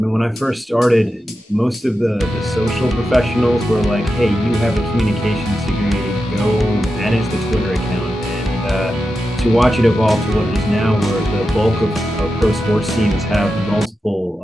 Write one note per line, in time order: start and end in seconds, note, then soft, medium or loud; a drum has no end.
0.36 closed hi-hat medium
0.82 closed hi-hat medium
1.28 closed hi-hat soft
1.74 closed hi-hat soft
2.20 2.39 E1 medium
2.20 2.66 E2 medium
2.20 2.45 B2 medium
2.20 2.66 E3 medium
2.20 2.47 G#3 medium
2.20 2.45 B3 medium
2.20 2.44 E4 medium
2.20 2.68 B4 loud
2.20 9.59 B4 medium
2.20 5.88 E5 medium
2.20 5.88 G#5 medium
2.20 5.88 E6 medium
2.20 kick medium
2.20 open hi-hat soft
2.44 2.62 E1 medium
2.44 2.67 B2 medium
2.44 2.69 E3 medium
2.44 2.68 G#3 medium
2.44 2.69 B3 medium
2.44 2.69 E4 medium
2.66 2.86 E1 medium
2.66 3.59 E2 medium
2.66 3.38 B2 medium
2.66 3.13 E3 medium
2.66 2.93 G#3 medium
2.66 2.92 B3 medium
2.66 2.90 E4 medium
2.66 2.93 G#4 medium
2.66 open hi-hat soft
2.91 3.09 E1 medium
2.91 3.13 G#3 soft
2.91 3.15 B3 medium
2.91 3.15 E4 medium
2.91 3.16 F#4 medium
2.91 4.07 G#4 medium
2.91 kick medium
3.13 3.32 E1 medium
3.13 3.39 E3 medium
3.13 3.38 G#3 medium
3.13 3.38 B3 medium
3.13 3.36 E4 medium
3.13 3.62 G#4 medium
3.13 kick loud
3.13 open hi-hat soft
3.37 3.56 E1 medium
3.37 3.61 B2 medium
3.37 3.59 E3 medium
3.37 3.60 G#3 medium
3.37 3.62 B3 medium
3.37 3.62 E4 medium
3.60 3.98 G#1 medium
3.60 4.06 E2 medium
3.60 3.85 B2 medium
3.60 4.06 E3 medium
3.60 3.86 G#3 medium
3.60 3.85 B3 medium
3.60 3.83 E4 medium
3.60 4.09 F#4 medium
3.60 open hi-hat soft
3.84 4.08 B2 medium
3.84 4.10 E3 medium
3.84 4.07 G#3 soft
3.84 4.09 B3 medium
3.84 4.09 E4 medium
3.84 kick medium
4.07 4.44 E1 medium
4.07 4.51 E2 medium
4.07 4.32 B2 medium
4.07 4.51 E3 medium
4.07 4.32 G#3 medium
4.07 4.31 B3 medium
4.07 4.29 E4 loud
4.07 4.76 G#4 loud
4.07 kick medium
4.07 open hi-hat soft
4.30 4.53 B2 medium
4.30 4.54 E3 medium
4.30 4.52 G#3 medium
4.30 4.54 B3 medium
4.30 4.54 E4 medium
4.52 4.71 E1 medium
4.52 5.44 E2 medium
4.52 5.24 B2 medium
4.52 4.97 E3 medium
4.52 4.77 G#3 medium
4.52 4.76 B3 medium
4.52 4.74 E4 loud
4.52 open hi-hat soft
4.75 4.95 E1 medium
4.75 4.98 G#3 medium
4.75 5.00 B3 medium
4.75 5.00 E4 medium
4.75 5.92 G#4 medium
4.75 5.01 G#4 medium
4.75 kick medium
4.98 5.18 E1 medium
4.98 5.23 E3 medium
4.98 5.22 G#3 medium
4.98 5.22 B3 medium
4.98 5.21 E4 medium
4.98 5.69 B4 medium
4.98 kick loud
4.98 open hi-hat soft
5.22 5.41 G#1 medium
5.22 5.45 B2 soft
5.22 5.43 E3 medium
5.22 5.45 G#3 medium
5.22 5.46 B3 medium
5.22 5.46 E4 medium
5.45 5.65 E1 medium
5.45 5.90 E2 medium
5.45 5.70 B2 medium
5.45 5.90 E3 medium
5.45 5.70 G#3 medium
5.45 5.69 B3 medium
5.45 5.66 E4 medium
5.45 open hi-hat soft
5.68 5.87 A#1 medium
5.68 5.90 B2 medium
5.68 5.90 E3 medium
5.68 5.91 G#3 medium
5.68 5.92 B3 medium
5.68 5.90 E4 medium
5.68 kick medium
5.90 6.10 B1 medium
5.90 6.36 B2 medium
5.90 6.17 F#3 medium
5.90 6.16 B3 medium
5.90 6.14 D4 loud
5.90 6.35 B4 loud
5.90 9.60 F#5 medium
5.90 9.59 C#6 medium
5.90 9.59 D6 medium
5.90 kick loud
5.90 open hi-hat soft
6.14 6.34 B1 medium
6.14 6.38 F#3 medium
6.14 6.39 B3 medium
6.14 6.40 D4 medium
6.37 6.57 B1 medium
6.37 6.83 B2 medium
6.37 6.63 F#3 medium
6.37 6.62 B3 medium
6.37 6.60 D4 loud
6.37 6.63 G#4 medium
6.37 open hi-hat soft
6.60 6.79 B1 medium
6.60 6.84 F#3 medium
6.60 6.86 B3 medium
6.60 6.86 D4 medium
6.60 6.85 F#4 medium
6.60 kick medium
6.84 7.03 B1 medium
6.84 7.09 B2 medium
6.84 7.08 F#3 medium
6.84 7.08 B3 medium
6.84 7.06 D4 medium
6.84 7.32 G#4 medium
6.84 kick loud
6.84 open hi-hat soft
7.07 7.26 B1 medium
7.07 7.29 B2 medium
7.07 7.30 F#3 medium
7.07 7.32 B3 medium
7.07 7.32 D4 medium
7.30 7.68 D2 medium
7.30 7.75 B2 medium
7.30 7.55 F#3 medium
7.30 7.54 B3 medium
7.30 7.52 D4 medium
7.30 7.78 F#4 medium
7.30 open hi-hat soft
7.53 7.76 F#3 medium
7.53 7.78 B3 medium
7.53 7.78 D4 medium
7.53 kick medium
7.76 8.14 B1 medium
7.76 8.22 B2 medium
7.76 8.02 F#3 medium
7.76 8.01 B3 medium
7.76 7.99 D4 medium
7.76 8.46 G#4 medium
7.76 kick loud
7.76 open hi-hat soft
8.00 8.23 F#3 soft
8.00 8.24 B3 medium
8.00 8.24 D4 medium
8.23 8.42 B1 medium
8.23 8.68 B2 medium
8.23 8.48 F#3 loud
8.23 8.47 B3 medium
8.23 8.45 D4 loud
8.23 open hi-hat soft
8.46 8.65 B1 medium
8.46 8.69 F#3 medium
8.46 8.71 B3 medium
8.46 8.71 D4 medium
8.46 8.71 G#4 medium
8.46 kick medium
8.69 8.88 B1 medium
8.69 8.95 B2 medium
8.69 8.94 F#3 medium
8.69 8.94 B3 medium
8.69 8.92 D4 medium
8.69 9.39 B4 medium
8.69 kick loud
8.69 open hi-hat soft
8.93 9.12 D2 medium
8.93 9.15 B2 medium
8.93 9.15 F#3 medium
8.93 9.17 B3 medium
8.93 9.18 D4 medium
9.16 9.35 B1 medium
9.16 9.61 B2 medium
9.16 9.40 F#3 medium
9.16 9.40 B3 medium
9.16 9.37 D4 medium
9.16 open hi-hat soft
9.38 9.57 B1 medium
9.38 9.62 F#3 medium
9.38 9.64 B3 medium
9.38 9.61 D4 medium
9.38 kick medium
9.61 9.81 E1 medium
9.61 10.08 E2 medium
9.61 9.87 B2 medium
9.61 10.08 E3 medium
9.61 9.88 G#3 medium
9.61 9.87 B3 medium
9.61 9.85 E4 medium
9.61 13.30 G#4 medium
9.61 10.09 B4 loud
9.61 13.86 E5 medium
9.61 13.30 B5 medium
9.61 13.86 E6 medium
9.61 kick loud
9.61 open hi-hat soft
9.86 10.04 E1 medium
9.86 10.09 B2 medium
9.86 10.11 E3 medium
9.86 10.10 G#3 soft
9.86 10.11 B3 medium
9.86 10.12 E4 medium
10.07 10.27 E1 medium
10.07 10.99 E2 medium
10.07 10.79 B2 medium
10.07 10.55 E3 medium
10.07 10.35 G#3 medium
10.07 10.31 G#4 medium
10.07 snare loud
10.07 open hi-hat soft
10.11 10.34 B3 medium
10.11 10.32 E4 medium
10.29 10.51 E1 medium
10.29 10.58 E4 medium
10.29 10.55 F#4 medium
10.29 11.48 G#4 medium
10.29 kick medium
10.34 10.55 G#3 medium
10.34 10.57 B3 medium
10.53 10.74 E1 medium
10.53 10.81 E3 medium
10.53 10.80 G#3 medium
10.53 11.01 G#4 medium
10.53 kick loud
10.53 open hi-hat soft
10.58 10.79 B3 medium
10.58 10.78 E4 medium
10.78 10.97 E1 medium
10.78 11.01 B2 medium
10.78 11.02 E3 medium
10.78 11.02 G#3 medium
10.78 11.03 B3 medium
10.78 11.04 E4 medium
11.00 11.38 G#1 medium
11.00 11.46 E2 medium
11.00 11.26 B2 medium
11.00 11.48 E3 medium
11.00 11.27 G#3 medium
11.00 11.46 F#4 medium
11.00 snare loud
11.00 open hi-hat soft
11.04 11.26 B3 medium
11.04 11.25 E4 medium
11.24 11.47 B2 medium
11.24 11.50 E3 medium
11.24 11.48 G#3 medium
11.24 11.49 B3 medium
11.24 11.51 E4 medium
11.24 kick medium
11.45 11.85 E1 medium
11.45 11.93 E2 medium
11.45 11.72 B2 medium
11.45 11.94 E3 medium
11.45 12.15 G#4 loud
11.45 kick medium
11.49 11.73 G#3 medium
11.49 11.72 B3 medium
11.49 11.70 E4 loud
11.49 open hi-hat soft
11.71 11.94 B2 medium
11.71 11.96 E3 medium
11.71 11.95 G#3 medium
11.71 11.96 B3 medium
11.71 11.97 E4 medium
11.94 12.13 E1 medium
11.94 12.85 E2 medium
11.94 12.66 B2 medium
11.94 12.41 E3 medium
11.94 12.20 G#3 medium
11.94 12.18 B3 loud
11.94 12.18 E4 loud
11.94 snare loud
11.94 open hi-hat soft
12.16 12.37 E1 medium
12.16 12.41 B3 medium
12.16 12.43 E4 medium
12.16 12.42 G#4 medium
12.16 13.34 G#4 medium
12.16 kick medium
12.21 12.41 G#3 medium
12.41 12.60 E1 medium
12.41 12.67 E3 medium
12.41 12.65 G#3 medium
12.41 12.64 B3 medium
12.41 12.64 E4 medium
12.41 13.11 B4 medium
12.41 kick loud
12.41 open hi-hat soft
12.64 12.83 G#1 medium
12.64 12.87 B2 medium
12.64 12.87 E3 medium
12.64 12.88 G#3 medium
12.64 12.88 B3 medium
12.64 12.90 E4 medium
12.87 13.06 E1 medium
12.87 13.32 E2 medium
12.87 13.11 B2 medium
12.87 13.35 E3 medium
12.87 13.13 G#3 medium
12.87 13.12 B3 medium
12.87 13.11 E4 medium
12.87 snare medium
12.87 open hi-hat soft
13.10 13.30 E1 medium
13.10 13.33 B2 medium
13.10 13.34 E3 medium
13.10 13.34 B3 medium
13.10 13.37 E4 medium
13.10 kick medium
13.14 13.34 G#3 medium
13.32 13.53 A1 medium
13.32 13.80 A2 medium
13.32 13.81 E3 medium
13.32 13.60 A3 medium
13.32 13.58 C#4 loud
13.32 13.86 A4 medium
13.32 13.83 C#5 loud
13.32 13.86 C#6 medium
13.32 kick loud
13.32 open hi-hat soft
13.37 13.57 E4 medium
13.56 13.75 A1 medium
13.56 13.80 E3 medium
13.56 13.81 A3 soft
13.56 13.82 C#4 medium
13.56 13.83 E4 medium
13.79 13.86 A1 medium
13.79 13.86 A2 medium
13.79 13.86 E3 medium
13.79 13.86 A3 medium
13.79 13.86 C#4 medium
13.79 13.86 E4 medium
13.79 13.86 A4 medium
13.79 snare loud
13.79 open hi-hat soft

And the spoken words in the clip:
mean, when I first started, most of the the social professionals were like, "Hey, you have a communications degree. Go manage the Twitter account." And uh, to watch it evolve to what it is now, where the bulk of, of pro sports teams have multiple,